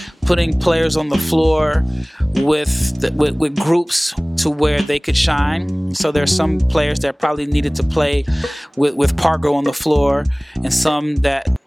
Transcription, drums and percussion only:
0.22 kick medium
0.22 closed hi-hat medium
0.38 kick medium
0.38 snare soft
0.52 kick medium
0.52 closed hi-hat medium
0.83 closed hi-hat medium
1.13 snare medium
1.13 closed hi-hat loud
1.44 kick medium
1.44 open hi-hat medium
1.73 kick loud
1.73 closed hi-hat medium
2.04 closed hi-hat medium
2.20 kick medium
2.35 snare loud
2.35 closed hi-hat medium
2.65 kick medium
2.65 closed hi-hat medium
2.81 kick medium
2.81 snare soft
2.95 closed hi-hat medium
3.26 closed hi-hat medium
3.56 snare loud
3.56 closed hi-hat medium
3.87 open hi-hat medium
4.17 closed hi-hat medium
4.47 closed hi-hat medium
4.63 kick medium
4.78 snare loud
4.78 closed hi-hat medium
5.09 kick loud
5.09 open hi-hat soft
5.24 kick medium
5.24 snare soft
5.38 kick medium
5.38 closed hi-hat medium
5.69 closed hi-hat medium
5.99 snare medium
5.99 closed hi-hat medium
6.15 high tom medium
6.29 mid tom medium
6.29 open hi-hat medium
6.45 floor tom medium
6.60 kick medium
6.60 closed hi-hat medium
6.90 closed hi-hat medium
7.06 closed hi-hat soft
7.22 cross-stick loud
7.22 closed hi-hat medium
7.36 closed hi-hat soft
7.52 kick medium
7.52 closed hi-hat medium
7.66 cross-stick soft
7.66 closed hi-hat soft
7.81 kick medium
7.81 closed hi-hat medium
7.97 closed hi-hat soft
8.12 kick medium
8.12 closed hi-hat medium
8.28 kick medium
8.28 closed hi-hat soft
8.42 cross-stick medium
8.42 closed hi-hat medium
8.57 closed hi-hat soft
8.74 closed hi-hat medium
8.89 closed hi-hat soft
9.04 kick medium
9.04 closed hi-hat medium
9.34 closed hi-hat medium
9.49 closed hi-hat soft
9.65 cross-stick loud
9.65 closed hi-hat medium
9.79 closed hi-hat soft
9.95 kick medium
9.95 closed hi-hat medium
10.10 cross-stick soft
10.10 closed hi-hat soft
10.25 kick medium
10.25 closed hi-hat medium
10.41 closed hi-hat soft
10.55 closed hi-hat medium
10.71 closed hi-hat soft
10.86 cross-stick medium
10.86 closed hi-hat medium
11.01 closed hi-hat soft
11.16 kick medium
11.16 closed hi-hat medium
11.32 closed hi-hat soft
11.46 kick loud
11.46 closed hi-hat medium

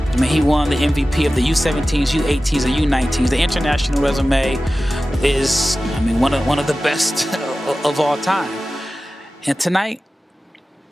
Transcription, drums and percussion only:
0.06 closed hi-hat soft
0.18 closed hi-hat medium
0.30 closed hi-hat soft
0.42 kick loud
0.42 closed hi-hat soft
0.54 closed hi-hat soft
0.65 closed hi-hat medium
0.77 closed hi-hat soft
0.89 kick loud
0.89 closed hi-hat soft
1.01 closed hi-hat soft
1.13 closed hi-hat medium
1.24 closed hi-hat soft
1.36 kick loud
1.36 closed hi-hat soft
1.48 closed hi-hat soft
1.60 closed hi-hat medium
1.72 closed hi-hat soft
1.83 kick loud
1.83 closed hi-hat soft
1.95 closed hi-hat soft
2.07 closed hi-hat medium
2.19 closed hi-hat soft
2.31 kick loud
2.31 closed hi-hat soft
2.43 closed hi-hat soft
2.54 closed hi-hat medium
2.66 closed hi-hat soft
2.78 kick loud
2.78 closed hi-hat soft
2.90 closed hi-hat soft
3.02 closed hi-hat medium
3.13 closed hi-hat soft
3.25 kick loud
3.25 closed hi-hat soft
3.37 closed hi-hat soft
3.49 closed hi-hat medium
3.61 closed hi-hat soft
3.72 kick loud
3.72 closed hi-hat soft
3.84 closed hi-hat soft
3.96 closed hi-hat medium
4.08 closed hi-hat soft
4.20 kick loud
4.20 closed hi-hat soft
4.32 closed hi-hat soft
4.43 closed hi-hat medium
4.55 closed hi-hat soft
4.67 kick loud
4.67 closed hi-hat soft
4.79 closed hi-hat soft
4.91 closed hi-hat medium
5.02 closed hi-hat soft
5.14 kick loud
5.14 crash medium
5.85 snare medium
5.97 kick medium

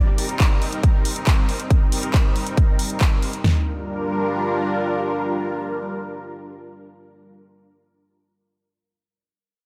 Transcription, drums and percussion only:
0.18 open hi-hat loud
0.29 closed hi-hat medium
0.40 kick loud
0.40 clap loud
0.40 closed hi-hat medium
0.62 open hi-hat medium
0.73 closed hi-hat medium
0.83 kick loud
0.83 closed hi-hat medium
1.05 open hi-hat loud
1.16 closed hi-hat medium
1.27 kick loud
1.27 clap loud
1.27 closed hi-hat medium
1.49 open hi-hat medium
1.60 closed hi-hat medium
1.70 kick loud
1.70 closed hi-hat medium
1.92 open hi-hat loud
2.03 closed hi-hat medium
2.14 kick loud
2.14 clap loud
2.14 closed hi-hat medium
2.36 open hi-hat medium
2.47 closed hi-hat medium
2.57 kick loud
2.57 closed hi-hat medium
2.79 open hi-hat loud
2.90 closed hi-hat medium
3.01 kick loud
3.01 clap loud
3.01 closed hi-hat medium
3.23 open hi-hat medium
3.33 closed hi-hat medium
3.44 snare loud
3.44 floor tom loud

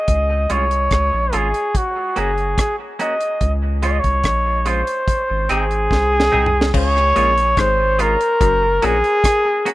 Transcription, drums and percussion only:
0.08 kick loud
0.08 closed hi-hat medium
0.50 closed hi-hat medium
0.71 closed hi-hat soft
0.91 kick loud
0.91 cross-stick loud
0.91 closed hi-hat medium
1.33 closed hi-hat medium
1.54 closed hi-hat medium
1.75 kick loud
1.75 closed hi-hat medium
2.16 closed hi-hat medium
2.38 closed hi-hat soft
2.58 kick loud
2.58 cross-stick loud
2.58 closed hi-hat medium
3.00 closed hi-hat medium
3.21 closed hi-hat medium
3.41 kick loud
3.41 closed hi-hat medium
3.83 closed hi-hat medium
4.04 kick medium
4.04 closed hi-hat soft
4.24 kick loud
4.24 cross-stick loud
4.24 closed hi-hat medium
4.66 closed hi-hat medium
4.87 closed hi-hat medium
5.08 kick loud
5.08 closed hi-hat medium
5.49 closed hi-hat medium
5.71 closed hi-hat soft
5.91 kick loud
5.91 snare medium
6.20 snare medium
6.33 mid tom medium
6.46 floor tom medium
6.61 snare medium
6.74 kick loud
6.74 crash loud
6.97 cross-stick medium
7.16 closed hi-hat medium
7.38 closed hi-hat soft
7.57 kick loud
7.57 cross-stick loud
7.57 closed hi-hat medium
7.99 closed hi-hat medium
8.21 closed hi-hat medium
8.41 kick loud
8.41 closed hi-hat medium
8.82 closed hi-hat medium
9.04 closed hi-hat soft
9.24 kick loud
9.24 cross-stick loud
9.24 closed hi-hat loud
9.66 closed hi-hat medium

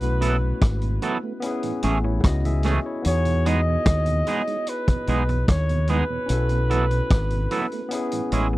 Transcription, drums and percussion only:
0.00 closed hi-hat medium
0.22 closed hi-hat medium
0.62 kick loud
0.62 cross-stick loud
0.62 closed hi-hat loud
0.81 closed hi-hat soft
1.02 closed hi-hat medium
1.42 closed hi-hat medium
1.63 closed hi-hat medium
1.82 closed hi-hat medium
2.24 kick loud
2.24 cross-stick loud
2.24 closed hi-hat medium
2.45 closed hi-hat medium
2.63 cross-stick medium
2.63 closed hi-hat medium
3.05 closed hi-hat medium
3.25 closed hi-hat medium
3.46 closed hi-hat medium
3.86 kick loud
3.86 cross-stick loud
3.86 closed hi-hat loud
4.06 closed hi-hat medium
4.27 closed hi-hat medium
4.47 closed hi-hat soft
4.67 closed hi-hat medium
4.88 kick medium
4.88 closed hi-hat medium
5.07 closed hi-hat medium
5.29 closed hi-hat soft
5.48 kick loud
5.48 cross-stick loud
5.48 closed hi-hat loud
5.69 closed hi-hat medium
5.88 closed hi-hat medium
6.29 closed hi-hat loud
6.49 closed hi-hat medium
6.71 closed hi-hat medium
6.91 closed hi-hat soft
7.10 kick loud
7.10 cross-stick loud
7.10 closed hi-hat loud
7.30 closed hi-hat soft
7.51 closed hi-hat medium
7.72 closed hi-hat soft
7.91 closed hi-hat medium
8.12 closed hi-hat medium
8.32 closed hi-hat medium

